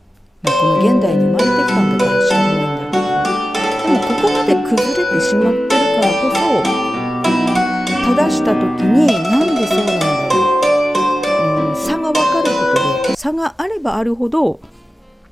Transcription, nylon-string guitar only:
0.44 E2
0.75 B2 G3 E4
1.07 G3 B3 E4
1.39 B2
1.68 G3 B3 E4
1.99 E2
2.30 G3 B3 E4
2.61 D3
2.92 A3 D4 F#4
3.24 A3 D4 F#4
3.57 A2
3.87 A3 D4 F#4
4.18 D3
4.47 A3 D4 F#4
4.80 A2
5.10 A3 C4 E4
5.41 A3 C4 E4
5.72 E2
6.02 A3 C4 E4
6.32 A2
6.63 A3 C4 E4
6.94 B2
7.25 F#3 B3 D#4
7.55 F#3 B3 D#4
7.87 F#2
8.18 D#3 B3 D#4
8.48 B2
8.78 F#3 B3 D#4
9.09 D3
9.40 A3 D4 F#4
9.70 A3 D4 F#4
10.01 A2
10.33 A3 D4 F#4
10.63 D3
10.94 A3 D4 F#4
11.26 A2
11.56 A3 C4 E4
11.85 A3 C4 E4
12.17 E2
12.46 A3 C4 E4
12.77 A2
13.07 A3 C4 E4

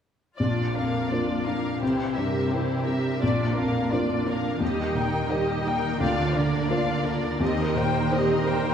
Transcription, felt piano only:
0.40 A#1
0.76 F2
1.11 D4 F4 A#4
1.47 D4
1.82 C2
2.17 G2
2.54 C4 E4 A#4
2.88 C4
3.23 A#1
3.58 F2
3.92 D4 F4 A#4
4.25 D4
4.60 D#2
4.95 A#2
5.29 A#3 G4 A#4
5.66 A#3
6.00 D2
6.35 D3
6.70 A#3 F4 A#4
7.05 A#3
7.40 D#2
7.75 A#2
8.11 A#3 G4 C5
8.47 A#3

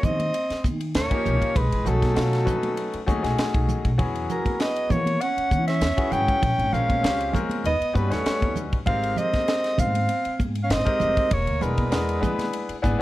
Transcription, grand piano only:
Already playing: F3 A#3 C#4 D#4 G4
1.10 F3 A#3 C#4 D#4 G4
1.85 F#3 A3 C#4 D#4 G#4
2.14 F#3 A3 C#4 D#4 F4
2.45 F#3 A3 C#4 D#4 B4
3.06 F#3 A3 C#4 D#4 G#4
3.22 F#3 A3 C#4 D#4 G#4
3.98 F#3 B3 C#4 E4 G#4
5.97 F#3 B3 C#4 E4 G#4
6.72 G#3 C4 C#4 F4 A#4
7.02 G#3 C4 C#4 F4 G4
7.33 G#3 C4 C#4 F4 A#4
7.93 G3 C#4 D#4 F#4 B4
8.10 G3 C#4 D#4 F#4 B4
8.86 G#3 C4 D#4 G4 A#4
10.85 G#3 C4 D#4 G4 A#4
11.60 B3 D4 E4 G#4 A#4
11.90 B3 D4 E4 G#4 A#4
12.21 B3 D4 E4 G#4 B4
12.82 B3 D4 E4 G#4 B4

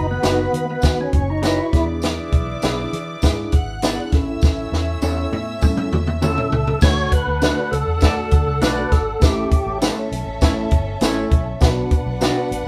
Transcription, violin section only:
Already playing: B4 B5
1.14 C#5 C#6
1.73 D5 D6
3.53 F#5 F#6
4.12 E5 E6
6.82 D4 A4 F#5
9.21 C#4 A4 E5
11.62 D4 B4 F#5

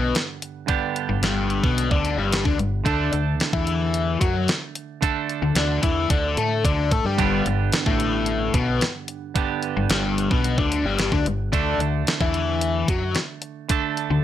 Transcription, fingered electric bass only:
Already playing: B1
1.09 G1
1.22 G1
1.64 B1
1.92 D2
2.18 G1
2.46 D2
2.59 G1
2.85 D2
3.13 D2
3.53 E2
4.21 F#2
5.42 D2
5.55 D2
5.83 E2
6.11 D2
6.37 A2
6.65 D2
6.91 A2
7.05 G2
7.18 G1
7.46 G1
7.86 A1
8.54 B1
9.77 G1
9.90 G1
10.31 B1
10.58 D2
10.84 G1
11.12 D2
11.25 G1
11.54 D2
11.78 D2
12.21 E2
12.88 F#2
14.10 D2

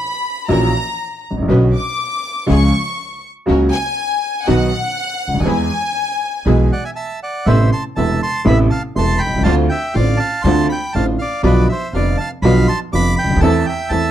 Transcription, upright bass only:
0.50 A#1
1.31 G#1
1.38 A1
1.46 A#1
1.50 B1
2.50 C#2
3.49 C#2
4.48 B1
5.28 C#2
5.35 D2
5.40 D#2
5.46 E2
6.46 B1
7.46 A1
7.97 E1
8.46 A1
8.96 E1
9.27 B1
9.34 C2
9.41 C#2
9.46 D2
9.96 A1
10.44 D2
10.95 A1
11.43 B1
11.93 F1
12.42 B1
12.93 F1
13.24 C#2
13.29 D2
13.36 D#2
13.41 E2
13.90 E2

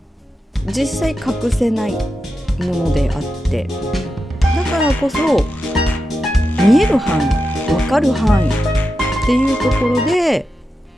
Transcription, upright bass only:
0.56 G#1
0.93 G#1
1.28 G#1
1.52 G#2
1.88 G#1
2.24 F1
2.48 F1
2.85 F1
3.20 F1
3.45 F2
3.81 F1
4.17 C#2
4.42 D#2
5.13 D#2
5.75 D#2
6.35 D#2
7.07 D#2
7.68 D#2
8.27 G#1
9.00 G#1
9.61 G#1

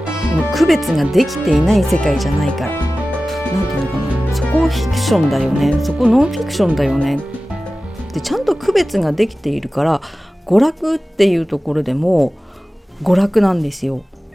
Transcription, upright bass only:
Already playing: G2
0.23 D2
1.03 D2
1.52 C2
2.32 E2
2.81 D2
3.62 A1
4.10 C2
4.91 G2
5.40 D2
5.72 D2
6.20 F#2
6.69 C2
7.50 G2
7.83 E2
7.99 D2
8.79 D2
9.28 C2
10.09 C2
10.58 C2

